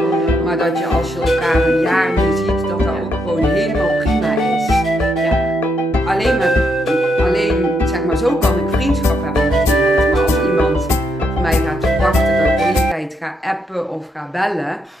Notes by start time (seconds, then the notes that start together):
Already playing: E3 E4 G4 B4 E5
0.00 G5
0.12 E4 B4 G5
0.27 B3 E4 G4 B4 E5 G5, bombo low
0.59 E4 B4 E5 G5, bombo rim
0.75 E4 B4 G5
0.90 C3 E4 G4 C5 E5 G5, bombo low
1.21 E4 C5 E5 G5, bombo rim, bombo low
1.26 B4
1.38 E4 B4 C5 G5
1.53 C4 E4 G4 E5 G5, bombo low
1.86 E4 A4 C5 E5 G5, bombo rim
2.01 E4 C5 G5
2.17 G2 G4 B4 D5 G5 B5, bombo low
2.48 B4 D5 G5 B5, bombo rim, bombo low
2.64 B4 D5 B5
2.79 G3 B3 D4 G4 B4 D5 G5 B5, bombo low
3.12 B4 D5 G5 B5, bombo rim, bombo low
3.27 B4 D5 B5
3.36 E5
3.42 D3 A4 D5 F#5, bombo low
3.68 E5
3.74 A4 D5 F#5, bombo rim, bombo low
3.90 D5 F#5
4.04 A3 D4 F#4 A4 D5 F#5, bombo low
4.22 E5
4.37 A4 D5 F#5, bombo rim
4.53 D5 F#5
4.68 E3 E4 G4 B4 E5 G5, bombo low
4.84 E5
4.99 E4 B4 D5 E5 G5, bombo rim, bombo low
5.16 E4 B4 E5 G5
5.30 B3 E4 G4 B4 E5 G5, bombo low
5.62 E4 B4 E5 G5, bombo rim
5.78 E4 B4 G5
5.94 C3 E4 G4 C5 E5 G5, bombo low
6.23 E4 C5 E5 G5, bombo rim, bombo low
6.40 E4 C5 G5
6.55 C4 E4 G4 C5 E5 G5, bombo low
6.86 E4 B4 C5 E5 G5, bombo rim
7.03 E4 C5 G5
7.18 E3 E4 G4 B4 E5 G5, bombo low
7.50 E4 B4 E5 G5, bombo rim, bombo low
7.64 E4 B4 G5
7.80 B3 E4 G4 B4 E5 G5, bombo low
8.11 E4 B4 E5 G5, bombo rim, bombo low
8.27 E4 B4 G5
8.42 G2 G4 B4 D5 G5 B5, bombo low, shaker
8.72 D3 B4 D5 G5 B5, bombo rim, bombo low
8.89 B4 D5 B5, bombo low
9.04 B3 G4 B4 D5 G5 B5, bombo low, shaker
9.35 D3 A4 B4 D5 G5 B5, bombo rim, bombo low
9.50 B4 D5 E5 B5, bombo low
9.54 B4
9.66 D3 G4 B4 D5 G5 B5, bombo low, shaker
9.98 G4 B4 D5 G5 B5, bombo rim, bombo low
10.13 G4 B4 D5 B5, bombo low
10.28 B3 G4 B4 D5 G5 B5, bombo low, shaker
10.59 D3 B4 D5 G5 B5, bombo rim, bombo low
10.75 B4 D5 B5, bombo low
10.89 C3 E4 G4 C5 E5 G5, bombo low, shaker
11.20 G3 E4 C5 E5 G5, bombo rim, bombo low
11.36 E4 C5 G5, bombo low
11.52 E4 G4 C5 E5 G5, bombo low, shaker
11.83 G3 E4 C5 E5 G5, bombo rim, bombo low
11.99 E4 B4 C5 D5 G5, bombo low
12.13 G2 E4 G4 C5 E5 G5, bombo low, shaker
12.45 G3 E4 C5 E5 G5, bombo rim, bombo low
12.58 D5 G5
12.62 E4 C5
12.74 E4 G4 C5 E5 G5, bombo low, shaker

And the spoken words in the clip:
Oh, Maar dat je als je elkaar een jaar niet ziet, dat dat Ja. ook gewoon helemaal prima is. Ja. Alleen, met, alleen, zeg maar, zo kan ik vriendschap hebben met iemand. Maar als Ja. iemand van mij gaat verwachten dat ik de hele tijd ga appen of ga bellen,